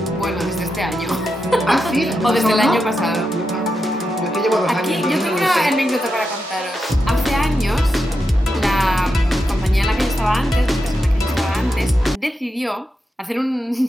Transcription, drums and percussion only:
0.06 closed hi-hat
0.23 snare, closed hi-hat
0.40 snare, closed hi-hat
0.58 snare, closed hi-hat
0.75 closed hi-hat
0.92 closed hi-hat, open hi-hat
1.01 snare
1.09 snare, closed hi-hat
1.18 closed hi-hat
1.26 snare, closed hi-hat
1.43 closed hi-hat
1.52 closed hi-hat
1.60 closed hi-hat
1.78 snare, closed hi-hat
1.95 closed hi-hat
2.03 closed hi-hat
2.12 closed hi-hat
2.20 snare
2.29 closed hi-hat
2.38 snare
2.46 snare, closed hi-hat
2.63 closed hi-hat
2.72 snare
2.80 closed hi-hat
2.98 snare, closed hi-hat
3.15 snare, closed hi-hat
3.32 snare, closed hi-hat
3.49 closed hi-hat
3.66 closed hi-hat, open hi-hat
3.75 snare
3.83 snare, closed hi-hat
3.92 closed hi-hat
4.00 snare, closed hi-hat
4.09 snare
4.17 closed hi-hat
4.26 closed hi-hat
4.35 closed hi-hat
4.52 snare, closed hi-hat
4.69 snare, closed hi-hat
4.78 closed hi-hat
4.86 closed hi-hat
4.95 snare
5.03 snare, closed hi-hat
5.12 snare, closed hi-hat
5.16 snare, closed hi-hat
5.20 snare, closed hi-hat
5.38 snare, closed hi-hat
5.46 snare
5.55 snare, closed hi-hat
5.72 snare, closed hi-hat
5.89 snare, closed hi-hat
6.06 snare, closed hi-hat
6.75 snare
6.83 snare
6.92 kick, closed hi-hat
7.00 closed hi-hat
7.09 kick, closed hi-hat
7.18 snare
7.26 snare, closed hi-hat
7.43 closed hi-hat
7.52 closed hi-hat
7.60 closed hi-hat
7.69 snare
7.78 kick, closed hi-hat
7.86 snare
7.95 snare, closed hi-hat
8.12 closed hi-hat
8.21 snare
8.29 kick, closed hi-hat
8.46 snare, closed hi-hat
8.55 snare
8.63 snare, closed hi-hat
8.81 snare, closed hi-hat
8.98 closed hi-hat
9.06 snare
9.15 kick, closed hi-hat, open hi-hat
9.32 snare, closed hi-hat
9.41 kick, closed hi-hat
9.49 snare, closed hi-hat
9.58 snare
9.66 kick, closed hi-hat
9.75 closed hi-hat
9.83 kick, closed hi-hat
9.92 snare
10.01 snare, closed hi-hat
10.18 closed hi-hat
10.26 closed hi-hat
10.35 closed hi-hat
10.43 snare
10.52 kick, closed hi-hat
10.60 snare
10.69 snare, closed hi-hat
10.86 closed hi-hat
10.95 snare
11.03 kick, closed hi-hat
11.20 snare, closed hi-hat
11.29 snare
11.38 snare, closed hi-hat
11.55 snare, closed hi-hat
11.72 closed hi-hat
11.80 snare
11.89 kick, closed hi-hat, open hi-hat
12.06 snare, closed hi-hat

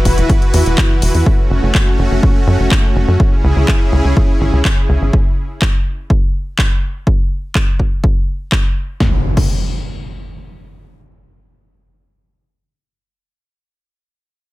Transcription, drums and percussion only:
0.05 kick, open hi-hat
0.18 closed hi-hat
0.29 kick, closed hi-hat
0.42 closed hi-hat
0.54 open hi-hat
0.66 closed hi-hat
0.78 kick, clap, closed hi-hat
1.02 open hi-hat
1.15 open hi-hat
1.26 kick
1.75 kick, clap
2.23 kick
2.71 kick, clap
3.20 kick
3.68 kick, clap
4.17 kick
4.65 kick, clap
5.13 kick
5.62 kick, clap
6.10 kick
6.59 kick, clap
7.07 kick
7.55 kick, clap
7.79 kick
8.04 kick
8.52 kick, clap
9.00 kick, snare
9.37 kick, crash

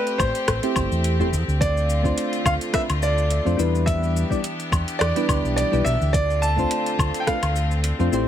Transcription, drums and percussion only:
0.07 closed hi-hat, shaker
0.20 kick, low woodblock, shaker
0.35 closed hi-hat, shaker
0.48 kick, cross-stick, closed hi-hat, low woodblock, shaker
0.63 closed hi-hat, shaker
0.76 kick, low woodblock, shaker
0.92 shaker
1.04 closed hi-hat, shaker
1.21 shaker
1.33 shaker
1.49 shaker
1.61 kick, closed hi-hat, shaker
1.77 shaker
1.90 shaker
2.05 kick, shaker
2.18 closed hi-hat, shaker
2.33 closed hi-hat, shaker
2.46 kick, low woodblock, shaker
2.61 closed hi-hat, shaker
2.74 kick, cross-stick, closed hi-hat, shaker
2.90 closed hi-hat, low woodblock, shaker
3.02 shaker
3.18 shaker
3.31 closed hi-hat, shaker
3.46 shaker
3.59 shaker
3.75 shaker
3.87 kick, closed hi-hat, shaker
4.03 shaker
4.17 shaker
4.31 kick, shaker
4.44 closed hi-hat, shaker
4.60 closed hi-hat, shaker
4.72 kick, low woodblock, shaker
4.88 closed hi-hat, shaker
5.01 cross-stick, closed hi-hat, low woodblock, shaker
5.16 closed hi-hat, shaker
5.29 kick, low woodblock, shaker
5.45 shaker
5.58 closed hi-hat, shaker
5.73 shaker
5.86 shaker
6.02 shaker
6.14 kick, closed hi-hat, shaker
6.30 shaker
6.43 shaker
6.58 kick, shaker
6.71 closed hi-hat, shaker
6.86 closed hi-hat, shaker
6.99 kick, low woodblock, shaker
7.14 closed hi-hat, shaker
7.27 kick, cross-stick, closed hi-hat, shaker
7.43 closed hi-hat, low woodblock, shaker
7.56 shaker
7.71 shaker
7.84 closed hi-hat, shaker
8.00 shaker
8.13 shaker

